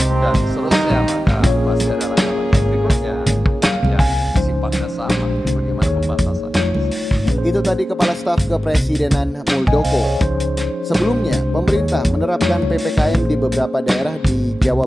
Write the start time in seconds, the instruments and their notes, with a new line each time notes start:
Already playing: fingered electric bass C2, trombone section C3 C4, french horn section C3 A#3 G4, tine electric piano G#3 C4 D#4 G4 D#5
0.34 fingered electric bass G#1, kick, closed hi-hat, low conga
0.70 trombone section D#3 D#4, muted fingered electric bass stroke, snare, closed hi-hat, high conga
0.90 fingered electric bass A#1, high conga
1.08 closed hi-hat
1.27 fingered electric bass G#1, kick, snare
1.40 tine electric piano A#3 C#4 F4, french horn section A#3 C#4 G#4, closed hi-hat, muted conga
1.44 fingered electric bass A#1, tine electric piano G#4 C#5, kick
1.80 closed hi-hat, muted conga
2.00 closed hi-hat
2.17 snare, closed hi-hat, high conga
2.53 fingered electric bass G#1, kick, closed hi-hat, low conga
2.90 fingered electric bass A#1, kick, closed hi-hat
3.26 fingered electric bass G#1, closed hi-hat, low conga
3.46 kick
3.62 tine electric piano F5, snare, closed hi-hat, high conga
3.83 fingered electric bass C2, high conga
3.99 fingered electric bass C2, tine electric piano G#5, kick, open hi-hat
4.34 fingered electric bass C#2, tine electric piano F3 C#4 D#4 C5, kick, closed hi-hat, muted conga
4.72 snare, closed hi-hat, muted conga
5.07 fingered electric bass A#1, tine electric piano G#3 D4 G4 C5, snare, closed hi-hat, high conga
5.45 fingered electric bass C2, closed hi-hat, low conga
5.80 fingered electric bass D#2, tine electric piano A#3 D#4 G#4 C#5, kick, closed hi-hat, muted conga
6.02 closed hi-hat
6.18 fingered electric bass F2, kick, closed hi-hat
6.54 fingered electric bass F2, tine electric piano G#3 D#4 F4 C#5, snare, closed hi-hat, high conga
6.60 tine electric piano A3
6.75 fingered electric bass C#2, high conga
6.91 open hi-hat
7.11 fingered electric bass G#1, kick, snare
7.25 fingered electric bass A#1, tine electric piano A#3 C#4, kick, closed hi-hat, muted conga
7.30 tine electric piano G#4 B4
7.38 tine electric piano C5
7.64 closed hi-hat, muted conga
8.01 snare, closed hi-hat, high conga
8.38 fingered electric bass G#1, kick, closed hi-hat, low conga
8.74 fingered electric bass C2, kick, closed hi-hat, muted conga, low conga
8.95 closed hi-hat
9.11 fingered electric bass C#2, kick, closed hi-hat, low conga
9.46 snare, closed hi-hat, high conga
9.67 fingered electric bass A#1, tine electric piano D#5 G#5, kick, high conga
9.84 fingered electric bass C2, tine electric piano C5 F5, open hi-hat
10.04 tine electric piano G#4 C#5
10.20 fingered electric bass C#2, tine electric piano F3 C#4 D#4 C5, kick, closed hi-hat, muted conga
10.40 closed hi-hat
10.57 snare, closed hi-hat, muted conga
10.92 fingered electric bass A#1, tine electric piano G#3 D4 G4 C5, snare, closed hi-hat, high conga
11.31 fingered electric bass C2, closed hi-hat, low conga
11.66 fingered electric bass D#2, tine electric piano A#3 D#4 G#4 C5, kick, closed hi-hat, muted conga
11.76 tine electric piano C#5
11.88 closed hi-hat
12.04 fingered electric bass F2, kick, closed hi-hat
12.40 fingered electric bass F2, tine electric piano A3 D#4 F4 C#5, snare, closed hi-hat, high conga
12.62 fingered electric bass C#2, high conga
12.78 open hi-hat
12.97 fingered electric bass G#1, kick, snare
13.12 fingered electric bass A#1, tine electric piano A#3 C#4, kick, closed hi-hat, muted conga
13.16 tine electric piano G#4 C5
13.52 closed hi-hat, muted conga
13.88 snare, closed hi-hat, high conga
14.25 fingered electric bass G#1, kick, closed hi-hat, low conga
14.62 fingered electric bass C2, kick, closed hi-hat, muted conga, low conga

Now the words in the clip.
dan seterusnya maka pasti ada langkah-langkah berikutnya yang sifatnya sama ya bagaimana pembatasan itu. Itu tadi Kepala Staf Kepresidenan Muldoko. Sebelumnya, pemerintah menerapkan PPKM di beberapa daerah di Jawa